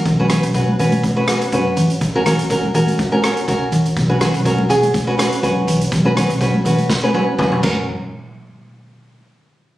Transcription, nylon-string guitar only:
X:1
M:4/4
L:1/16
Q:"Swing 16ths" 1/4=123
K:Blyd
V:1 name="Nylon-string guitar"
z [CFB] [CFB] z [CFB] z [CFB]2 z [CFB] [CFB] z [CFB]3 z | z [CFA] [CFA] z [CFA] z [CFA]2 z [CFA] [CFA] z [CFA]3 z | z [CFB] [CFB] z [CFA] z [CFG]2 z [CFB] [CFB] z [CFB]3 z | z [CFB] [CFB] z [CFB] z [CFB]2 z [CFB] [CFB] z [CFB]2 [CFA]2 |
z16 |]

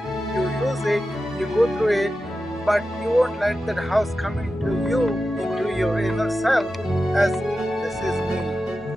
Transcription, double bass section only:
X:1
M:3/4
L:1/8
Q:1/4=161
K:A
V:1 name="Double bass section" clef=bass
C,,6 | D,,6 | E,,6 | E,,4- E,, z |
A,,,2 z4 | A,,,2 z4 | F,,,2 z4 | F,,,2 z4 |]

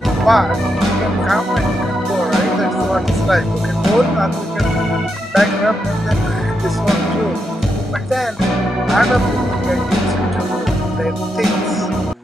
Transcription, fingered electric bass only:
X:1
M:4/4
L:1/8
Q:"Swing" 1/4=79
K:Bmix
V:1 name="Fingered electric bass" clef=bass
B,,,,2 F,,, z4 B,,,, | A,,,2 E,, z4 A,,, | A,,,2 E,, z3 B,,,2 | B,,,,2 F,,, z4 B,,,, |]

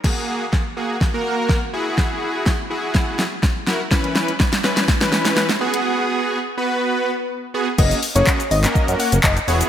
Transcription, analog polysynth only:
X:1
M:4/4
L:1/16
Q:1/4=124
K:F#mix
V:1 name="Analog polysynth"
[A,FG]3 z3 [A,FG]2 z [A,FA]4 z [EFG]2- | [EFG]4 z2 [EFG]4 z4 [EFA] z | [E,CEB]3 z3 [E,CEB]2 z [E,CEB]4 z [B,FG]2- | [B,FG]4 z2 [B,FB]4 z4 [B,FG] z |
[A,CFG]2 z [A,CFG]2 z2 [A,CFA]4 z3 [B,EFG]2 |]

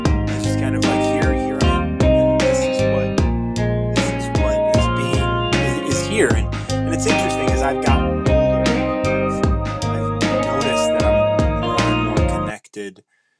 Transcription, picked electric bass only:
X:1
M:4/4
L:1/16
Q:"Swing 16ths" 1/4=77
K:Ab
V:1 name="Picked electric bass" clef=bass
A,,,2 A,,,6 E,,2 C,,4 A,,,2 | B,,,2 B,,,6 B,,2 B,,,2 C,, z G,,,2 | A,,,2 A,,,6 E,,2 C,,4 G,,,2 | A,,,2 A,,,6 A,,2 A,,,2 B,,,2 G,,,2 |]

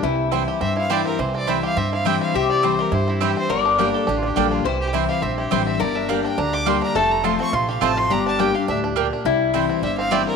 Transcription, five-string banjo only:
X:1
M:4/4
L:1/8
Q:"Swing" 1/4=208
K:Cmix
V:1 name="Five-string banjo"
E,2 E G C E G C | E, C E G C E G C | C E C G E C E C | D, D D G D D G D |
E,2 E G C E G C | G, D G, D D G G, D | A,2 A, C F G A, F | D D D G D D D D |
G,2 G, C G, C E G, |]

